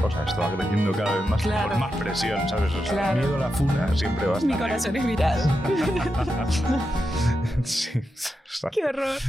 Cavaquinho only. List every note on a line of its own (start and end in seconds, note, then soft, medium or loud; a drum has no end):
0.00 0.10 F#4 medium
0.00 0.11 G#4 medium
0.00 0.11 B4 medium
0.00 0.10 D#5 medium
0.12 0.41 G#4 medium
0.12 0.41 B4 medium
0.12 0.40 D#5 medium
0.41 0.59 G#4 medium
0.41 0.58 B4 medium
0.41 0.58 D#5 medium
0.59 0.75 F#4 medium
0.59 0.76 G#4 medium
0.59 0.76 B4 medium
0.59 0.76 D#5 medium
0.77 0.91 G#4 medium
0.77 0.91 B4 medium
0.77 0.91 D#5 medium
0.92 muted cavaquinho stroke soft
1.07 1.41 G#4 medium
1.07 1.40 B4 medium
1.07 1.40 D#5 medium
1.42 1.56 G#4 medium
1.42 1.57 B4 medium
1.42 1.57 D#5 medium
1.56 1.89 F#4 medium
1.56 1.89 G#4 medium
1.56 1.90 B4 medium
1.56 1.90 D#5 medium
1.90 2.06 D#4 soft
1.90 2.06 G#4 medium
1.90 2.07 B4 medium
1.90 2.06 F5 medium
2.07 2.22 G#4 medium
2.07 2.22 B4 medium
2.07 2.22 F5 medium
2.22 muted cavaquinho stroke soft
2.38 2.55 G#4 medium
2.38 2.55 B4 medium
2.38 2.54 F5 medium
2.56 2.71 D#4 soft
2.56 2.72 G#4 medium
2.56 2.72 B4 medium
2.56 2.72 F5 medium
2.73 3.03 G#4 medium
2.73 3.02 B4 medium
2.73 3.01 F5 medium
3.03 3.20 G#4 medium
3.03 3.20 B4 medium
3.03 3.19 F5 medium
3.21 3.37 G#4 medium
3.21 3.37 A#4 medium
3.21 3.37 D5 medium
3.21 3.37 F5 medium
3.38 3.52 A#4 medium
3.38 3.52 D5 medium
3.38 3.52 F5 medium
3.52 muted cavaquinho stroke soft
3.67 4.01 A#4 medium
3.67 4.00 D5 medium
3.67 4.01 F5 medium
4.03 4.17 A#4 medium
4.03 4.18 D5 medium
4.03 4.18 F5 medium
4.18 4.50 G#4 medium
4.18 4.50 A#4 medium
4.18 4.51 D5 medium
4.18 4.51 F5 medium
4.51 4.67 D#4 medium
4.51 4.67 A#4 medium
4.51 4.67 C#5 medium
4.51 4.66 F#5 soft
4.68 4.81 A#4 medium
4.68 4.82 C#5 medium
4.68 4.82 F#5 medium
4.83 muted cavaquinho stroke soft
4.97 5.15 A#4 medium
4.97 5.15 C#5 medium
4.97 5.14 F#5 medium
5.16 5.32 D#4 medium
5.16 5.32 A#4 soft
5.16 5.32 C#5 medium
5.16 5.31 F#5 medium
5.32 5.47 A#4 medium
5.32 5.47 C#5 medium
5.32 5.48 F#5 medium
5.47 5.80 D#4 medium
5.47 5.80 A#4 medium
5.47 5.80 C#5 medium
5.47 5.81 F#5 medium
5.81 5.97 D#4 medium
5.81 5.97 A#4 medium
5.81 5.98 C#5 medium
5.81 5.97 F#5 medium
5.98 6.12 A#4 medium
5.98 6.13 C#5 medium
5.98 6.13 F#5 medium
6.13 muted cavaquinho stroke soft
6.29 6.62 A#4 medium
6.29 6.62 C#5 medium
6.29 6.61 F#5 medium
6.63 6.77 A#4 medium
6.63 6.78 C#5 medium
6.63 6.78 F#5 medium
6.78 6.94 D#4 medium
6.78 6.94 A#4 medium
6.78 6.93 C#5 medium
6.78 6.92 F#5 medium
6.93 7.11 A#4 medium
6.93 7.10 C#5 medium
6.93 7.10 F#5 medium
7.11 7.38 D#4 medium
7.11 7.39 A#4 medium
7.11 7.39 C#5 medium
7.11 7.39 F#5 medium